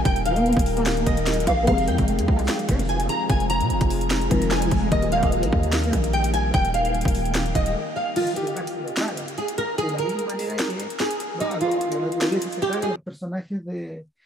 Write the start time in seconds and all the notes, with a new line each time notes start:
Already playing: D#3 G3 A#3 D#4 G4 A#4
0.05 D#1 G5, kick, closed hi-hat
0.16 closed hi-hat
0.26 F5, closed hi-hat
0.36 closed hi-hat
0.46 closed hi-hat
0.53 closed hi-hat
0.57 D#1, kick, closed hi-hat
0.66 open hi-hat
0.77 closed hi-hat
0.86 snare, clap, closed hi-hat
0.97 closed hi-hat
1.06 D#1 D#5, kick, closed hi-hat
1.17 closed hi-hat
1.27 snare, clap, closed hi-hat
1.34 closed hi-hat
1.40 closed hi-hat
1.47 A#1 F5, kick, closed hi-hat
1.66 F1 F3 G#3 C4 F4 G4 G#4 F5, kick, closed hi-hat
1.78 closed hi-hat
1.88 F2 G5, closed hi-hat
1.98 F1, kick, closed hi-hat
2.08 closed hi-hat
2.19 F2, closed hi-hat
2.28 C2, kick
2.39 closed hi-hat
2.48 snare, clap, closed hi-hat
2.59 closed hi-hat
2.69 F1, kick, closed hi-hat
2.79 closed hi-hat
2.89 G#5, closed hi-hat
3.00 closed hi-hat
3.09 A#5, closed hi-hat
3.29 F1 G#5, kick, closed hi-hat
3.40 closed hi-hat
3.50 A#5, closed hi-hat
3.61 C3, closed hi-hat
3.70 F1, closed hi-hat
3.81 F1, kick, closed hi-hat
3.90 open hi-hat
4.01 closed hi-hat
4.10 snare, clap, closed hi-hat
4.21 closed hi-hat
4.30 F1 F3 G#3 C4 F4 G#4, kick, closed hi-hat
4.42 closed hi-hat
4.51 G#5, snare, clap, closed hi-hat
4.62 closed hi-hat
4.71 F1, kick, closed hi-hat
4.90 D#1 D#3 G3 A#3 D#4 G4 A#4 D#5, kick, closed hi-hat
5.02 closed hi-hat
5.12 F5, closed hi-hat
5.23 D#1, kick, closed hi-hat
5.32 closed hi-hat
5.43 A#1, closed hi-hat
5.53 D#2, kick
5.63 closed hi-hat
5.73 snare, clap, closed hi-hat
5.84 closed hi-hat
5.93 A#1, kick, closed hi-hat
6.04 closed hi-hat
6.13 G5, closed hi-hat
6.24 closed hi-hat
6.34 G#5, closed hi-hat
6.54 D#1 G5, kick, closed hi-hat
6.65 closed hi-hat
6.74 F5, closed hi-hat
6.85 closed hi-hat
6.94 closed hi-hat
7.01 closed hi-hat
7.05 D#1, kick, closed hi-hat
7.15 open hi-hat
7.25 closed hi-hat
7.35 snare, clap, closed hi-hat
7.46 closed hi-hat
7.55 D#1 D#5, kick, closed hi-hat
7.66 closed hi-hat
7.96 F5
8.16 F4, closed hi-hat, crash
8.27 closed hi-hat
8.36 G4, closed hi-hat
8.47 closed hi-hat
8.57 closed hi-hat
8.67 closed hi-hat
8.88 closed hi-hat
8.97 snare, clap, closed hi-hat
9.08 closed hi-hat
9.17 closed hi-hat
9.28 closed hi-hat
9.38 G#4, closed hi-hat
9.48 closed hi-hat
9.58 A#4, closed hi-hat
9.78 G#4, closed hi-hat
9.89 closed hi-hat
9.98 A#4, closed hi-hat
10.09 closed hi-hat
10.19 closed hi-hat
10.30 closed hi-hat
10.39 open hi-hat
10.50 closed hi-hat
10.59 snare, clap, closed hi-hat
10.70 closed hi-hat
10.80 closed hi-hat
10.90 closed hi-hat
11.00 G#4, snare, clap, closed hi-hat
11.11 closed hi-hat
11.20 closed hi-hat
11.40 D#4, closed hi-hat
11.51 closed hi-hat
11.61 F4, closed hi-hat
11.71 closed hi-hat
11.81 closed hi-hat
11.92 closed hi-hat
12.12 closed hi-hat
12.21 snare, clap, closed hi-hat
12.32 closed hi-hat
12.42 closed hi-hat
12.52 closed hi-hat
12.62 G4, closed hi-hat
12.73 closed hi-hat
12.82 G#4, closed hi-hat